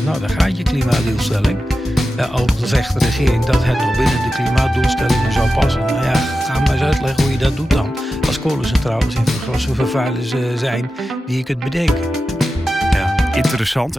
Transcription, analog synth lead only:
3.74 3.81 G#5 medium
3.80 4.33 A5 loud
4.32 4.57 G5 loud
4.58 5.12 G5 loud
5.10 5.35 A5 loud
5.36 5.64 G5 medium
5.62 6.13 E5 medium
6.14 7.40 G5 loud
12.67 13.35 G5 loud
13.33 13.57 E5 loud

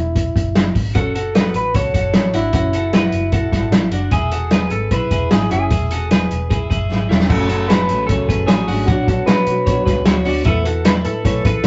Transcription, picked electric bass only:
0.00 0.30 E1 medium
0.36 0.69 F#1 medium
0.75 0.96 G#1 medium
0.96 1.52 F#1 medium
1.54 1.71 A1 medium
1.75 1.91 C#2 medium
1.95 2.11 F#1 medium
2.34 2.51 G#1 medium
2.54 3.10 F#1 medium
3.13 3.47 F#1 medium
3.53 3.70 G#1 medium
3.71 3.89 A1 medium
3.91 4.09 F#1 medium
4.12 4.68 E1 medium
4.71 4.88 G#1 medium
4.91 5.08 B1 medium
5.11 5.28 E1 medium
5.32 5.48 G#1 medium
5.52 5.68 F#1 medium
5.71 6.27 E1 medium
6.31 6.64 E1 medium
6.71 6.87 F#1 medium
6.90 7.07 G#1 medium
7.10 7.27 E1 medium
7.30 7.86 F#1 loud
7.89 8.06 A1 medium
8.09 8.26 C#2 medium
8.29 8.45 F#1 medium
8.48 8.65 A1 medium
8.68 8.85 G#1 medium
8.88 9.44 B1 loud
9.47 9.81 B1 medium
9.87 10.04 C#2 medium
10.06 10.23 D2 medium
10.26 10.43 D2 medium
10.46 11.02 E2 loud
11.05 11.22 A2 medium
11.25 11.42 B1 medium
11.45 11.62 A1 loud

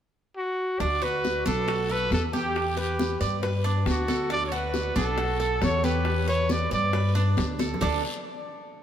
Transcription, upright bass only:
0.80 1.42 D2 medium
1.46 2.08 B1 medium
2.11 3.15 E2 medium
3.21 3.82 G2 medium
3.86 4.90 D2 medium
4.96 5.58 B1 medium
5.62 6.65 E2 medium
6.71 7.33 G2 medium
7.37 7.76 D2 medium
7.82 8.02 D2 medium

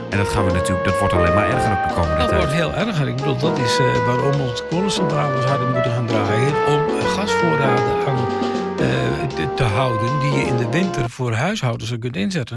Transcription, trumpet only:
0.15 0.40 A#4 medium
0.39 0.54 C5 medium
0.53 1.15 C#5 loud
1.15 1.55 D#5 loud
1.54 1.93 G5 loud
1.92 2.07 D5 medium
2.06 2.67 D#5 loud
3.21 3.31 G#4 medium
3.45 3.57 A#4 medium
3.59 4.24 B4 loud
4.22 4.35 C#5 medium
4.74 5.00 A4 medium
4.99 5.14 B4 medium
5.12 5.73 D5 loud
5.74 5.86 E5 loud
6.28 6.49 G#4 loud
6.51 6.86 A4 loud
7.03 7.14 B4 loud
7.27 7.62 A#4 loud
7.66 8.06 G#4 loud
8.04 8.80 G4 medium
8.93 9.15 F4 medium
9.18 9.24 F4 medium
9.32 9.67 G4 medium
9.69 10.33 C5 medium
10.32 10.47 A#4 medium
10.46 10.61 G#4 medium
10.63 10.72 D#4 medium
10.70 11.07 F4 medium

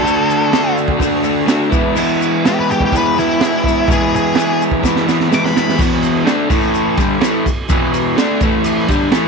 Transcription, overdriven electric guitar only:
0.02 0.50 D3 loud
0.02 0.51 A3 medium
0.02 0.51 D4 loud
0.02 0.52 F#4 medium
0.51 0.96 D3 medium
0.51 0.98 A3 medium
0.51 0.99 D4 medium
0.51 1.00 F#4 medium
0.98 1.45 D3 loud
0.98 1.24 A3 loud
0.98 1.22 D4 loud
0.98 1.21 F#4 loud
1.22 1.46 A3 medium
1.22 1.47 D4 medium
1.22 1.47 F#4 medium
1.46 1.70 D3 medium
1.46 1.71 A3 medium
1.46 1.70 D4 medium
1.46 1.69 F#4 medium
1.70 1.95 E3 medium
1.70 1.96 G#3 medium
1.70 1.97 B3 loud
1.70 1.98 E4 loud
1.95 2.43 E3 medium
1.95 2.44 G#3 loud
1.95 2.45 B3 medium
1.95 2.46 E4 loud
2.43 2.91 E3 medium
2.43 2.92 G#3 medium
2.43 2.93 B3 medium
2.43 2.93 E4 medium
2.91 3.39 E3 loud
2.91 3.19 G#3 medium
2.91 3.18 B3 loud
2.91 3.16 E4 loud
3.16 3.40 G#3 medium
3.16 3.41 B3 medium
3.16 3.42 E4 medium
3.39 3.87 E3 medium
3.39 3.66 G#3 medium
3.39 3.65 B3 medium
3.39 3.64 E4 medium
3.65 3.88 G#3 medium
3.65 3.89 B3 medium
3.65 3.90 E4 medium
3.88 4.34 E3 medium
3.88 4.35 G#3 medium
3.88 4.36 B3 medium
3.88 4.37 E4 loud
4.36 4.81 E3 medium
4.36 4.81 G#3 medium
4.36 4.82 B3 medium
4.36 4.83 E4 medium
4.82 5.28 E3 loud
4.82 5.08 G#3 loud
4.82 5.07 B3 loud
4.82 5.05 E4 loud
5.06 5.29 G#3 medium
5.06 5.31 B3 medium
5.06 5.31 E4 medium
5.29 5.76 E3 medium
5.29 5.54 G#3 medium
5.29 5.53 B3 medium
5.29 5.52 E4 medium
5.53 5.76 G#3 medium
5.53 5.77 B3 medium
5.53 5.77 E4 medium
5.76 6.24 E2 loud
5.76 6.24 B2 loud
5.76 6.25 E3 loud
6.25 6.48 D3 loud
6.25 6.49 A3 loud
6.25 6.50 D4 loud
6.49 6.97 A2 loud
6.49 6.97 E3 medium
6.49 6.97 A3 loud
6.98 7.21 G2 medium
6.98 7.20 D3 medium
6.98 7.20 G3 loud
7.20 7.45 A2 medium
7.20 7.45 E3 loud
7.20 7.45 A3 loud
7.46 muted overdriven electric guitar stroke medium
7.69 8.17 E2 loud
7.69 8.16 B2 loud
7.69 8.17 E3 loud
8.17 8.41 D3 loud
8.17 8.41 A3 loud
8.17 8.42 D4 loud
8.42 8.88 A2 loud
8.42 8.89 E3 medium
8.42 8.89 A3 loud
8.88 9.12 G2 medium
8.88 9.11 D3 medium
8.88 9.12 G3 medium
9.12 9.27 A2 medium
9.12 9.27 E3 loud
9.12 9.27 A3 loud

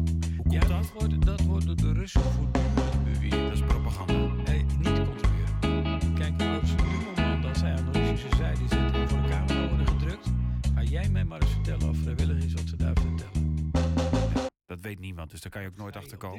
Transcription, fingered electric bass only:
0.00 0.42 E2 loud
0.46 0.60 E2 medium
0.62 0.82 E2 medium
1.01 1.36 D#2 medium
1.40 1.74 E2 medium
1.78 1.98 A1 medium
2.16 2.51 B1 medium
2.55 2.90 C2 loud
2.94 3.50 C#2 loud
3.54 3.69 C#2 medium
3.71 3.91 C#2 medium
4.09 4.44 B1 medium
4.48 4.83 C#2 medium
4.87 5.07 F#1 medium
5.25 5.60 G#1 medium
5.64 5.99 D#2 medium
6.02 6.59 E2 loud
6.63 6.77 E2 medium
6.79 6.99 E2 medium
7.18 7.53 D#2 medium
7.56 7.91 E2 medium
7.95 8.15 A1 medium
8.33 8.68 B1 medium
8.73 9.07 C2 loud
9.11 9.67 C#2 loud
9.71 9.86 C#2 medium
9.88 10.08 C#2 medium
10.26 10.61 B1 medium
10.65 11.00 C#2 medium
11.04 11.24 F#1 medium
11.42 11.77 G#1 medium
11.81 12.16 D#2 medium
12.19 12.76 E2 loud
12.80 12.95 E2 medium
12.97 13.17 E2 medium
13.35 13.70 D#2 medium
13.74 14.09 E2 medium
14.12 14.32 A1 medium

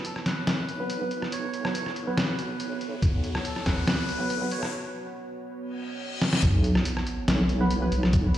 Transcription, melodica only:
0.05 0.14 A4 medium
0.26 1.28 B4 loud
1.33 1.92 C#5 loud
2.18 2.77 B4 medium
3.45 3.67 A4 medium
3.66 3.86 B4 medium
3.88 4.53 B4 loud
4.52 4.61 C#5 loud

